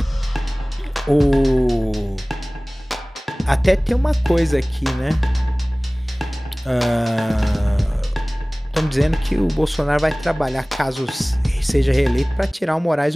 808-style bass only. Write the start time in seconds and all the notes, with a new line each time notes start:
0.00 E1
1.20 E1
3.40 B1
3.65 E1
3.89 B1
5.11 B1
7.30 B1
7.55 B1
7.79 E1
9.01 E1
11.20 B1
11.45 E1
11.69 B1